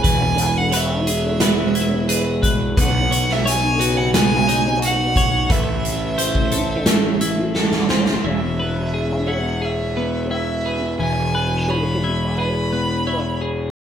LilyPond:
<<
  \new Staff \with { instrumentName = "Violin" } { \time 4/4 \key e \major \tempo 4 = 88 gis''8. fis''16 e''2~ e''8 r8 | fis''8. e''16 gis''8. fis''16 gis''4 fis''4 | e''2. r4 | e''4. fis''8 e''4 e''4 |
gis''4 b''4 b''4. r8 | }
  \new Staff \with { instrumentName = "Clean electric guitar" } { \time 4/4 \key e \major b'4 cis''4 b'4 b'4 | r8 cis''4 b'4 cis''4 r8 | b'4 c''4 r2 | e''4 r8 cis''4 b'4 b'8~ |
b'8 r8 cis''4 b'4 cis''4 | }
  \new Staff \with { instrumentName = "Clean electric guitar" } { \time 4/4 \key e \major <e b e' gis' b'>4 b'8 gis'8 b8 e'8 gis'8 b'8 | b4 cis''8 fis'8 b8 dis'8 fis'8 cis''8 | a4 c''8 a'8 a8 e'8 a'8 c''8 | e8 b'8 gis'8 e'8 gis'8 b8 e'8 gis'8 |
e8 b'8 gis'8 e'8 gis'8 b8 e'8 gis'8 | }
  \new Staff \with { instrumentName = "Analog synth pad" } { \clef bass \time 4/4 \key e \major <b, e gis e'>1 | <cis fis b dis'>1 | <c e a e'>1 | r1 |
r1 | }
  \new Staff \with { instrumentName = "Picked electric bass" } { \clef bass \time 4/4 \key e \major e,,1 | b,,1 | a,,1 | e,,1 |
e,,1 | }
  \new DrumStaff \with { instrumentName = "Drums" } \drummode { \time 4/4 <hh bd>8 hh8 hh8 hh8 <hh sn>8 hh8 hh8 <hh bd>8 | <hh bd>8 hh16 sn16 hh8 hh8 <hh sn>8 hh8 hh8 <hh bd>8 | <hh bd>8 hh8 hh16 bd16 hh8 <hh sn>8 hh8 sn16 sn16 sn16 sn16 | r4 r4 r4 r4 |
r4 r4 r4 r4 | }
>>